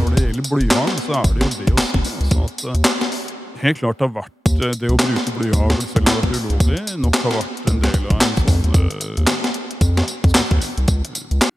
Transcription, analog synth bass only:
0.07 0.15 D#2 medium
0.17 0.30 F1 loud
0.60 0.69 F1 medium
1.24 1.46 G#1 loud
1.68 1.76 G#1 medium
1.78 1.85 F1 soft
1.94 2.03 F1 medium
2.21 2.29 C#2 medium
2.31 2.45 D#2 loud
2.75 2.83 D#2 loud
4.46 4.59 D#2 loud
4.89 4.97 C#2 medium
5.53 5.75 D#2 loud
5.96 6.05 D#2 loud
6.07 6.13 C#2 soft
6.23 6.31 C#2 medium
6.50 6.58 C#2 medium
6.60 6.73 D#2 loud
7.03 7.12 D#2 medium
7.67 7.89 C#2 loud
8.10 8.19 A#1 loud
8.37 8.46 A#1 medium
8.48 8.61 F2 medium
8.64 8.72 D#2 medium
8.74 8.88 F2 loud
9.18 9.26 D#2 medium
9.81 10.03 F2 loud
10.24 10.33 F2 medium
10.35 10.41 D#2 soft
10.51 10.60 D#2 medium
10.78 10.86 C2 medium
10.88 11.02 C#2 loud
11.31 11.40 C#2 loud

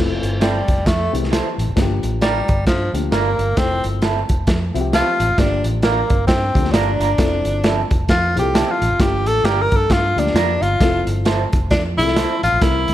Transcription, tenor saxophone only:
0.42 0.88 G3 medium
0.87 1.13 A3 medium
2.22 2.64 G3 loud
2.67 2.92 F3 medium
3.12 3.59 A#3 medium
3.57 3.84 C4 loud
4.94 5.40 F4 loud
5.39 5.65 D4 medium
5.84 6.26 A#3 medium
6.27 6.73 C4 loud
6.72 7.90 D4 medium
8.09 8.37 F4 medium
8.39 8.72 G4 medium
8.71 9.02 F4 medium
9.01 9.29 G4 medium
9.27 9.46 A4 loud
9.45 9.63 G4 medium
9.61 9.77 A#4 loud
9.75 9.94 A4 medium
9.92 10.21 F4 loud
10.19 10.64 D4 loud
10.62 11.07 F4 loud
11.71 11.83 D4 medium
11.98 12.40 E4 loud
12.43 12.63 F4 loud
12.61 12.93 E4 loud

